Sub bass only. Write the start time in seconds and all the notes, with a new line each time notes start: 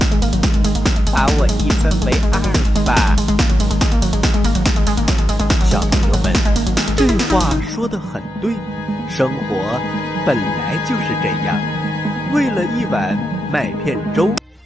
0.12 G#1
0.22 G#1
0.33 G#1
0.54 G#1
0.64 G#1
0.75 G#1
0.96 G#1
1.07 G#1
1.17 G#1
1.38 G#1
1.49 G#1
1.60 G#1
1.81 G#1
1.91 G#1
2.02 G#1
2.23 G#1
2.33 G#1
2.44 G#1
2.65 G#1
2.76 G#1
2.86 G#1
3.08 G#1
3.18 G#1
3.29 G#1
3.50 G#1
3.60 G#1
3.71 G#1
3.92 G#1
4.02 G#1
4.13 G#1
4.34 G#1
4.44 G#1
4.55 G#1
4.76 G#1
4.87 G#1
4.97 G#1
5.19 G#1
5.29 G#1
5.40 G#1
5.61 G#1
5.71 G#1
5.82 G#1
6.03 G#1
6.14 G#1
6.24 G#1
6.46 G#1
6.56 G#1
6.67 G#1
6.88 G#1
6.98 G#1
7.09 G#1
7.30 G#1
7.40 G#1
7.51 G#1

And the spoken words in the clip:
嗯，把我一分为二吧。小朋友们，这话说的很对，生活本来就是这样。为了一碗麦片粥，